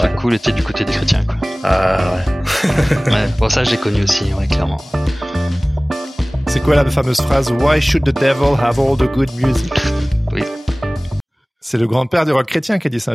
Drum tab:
HH |x-o-x-o-x-o-x-o-|x-o-x-o-x-o-x-o-|x-o-x-o-x-o-x-o-|x-o-x-o-x-o-x-o-|
SD |----o--o----o---|----o--o----o---|----o--o----o---|----o-------o---|
BD |o---o---o---o---|o---o---o---o---|o---o---o---o---|o---o---o---o---|

HH |x-o-x-o-x-o-x-o-|
SD |----o--o----o---|
BD |o---o---o---o---|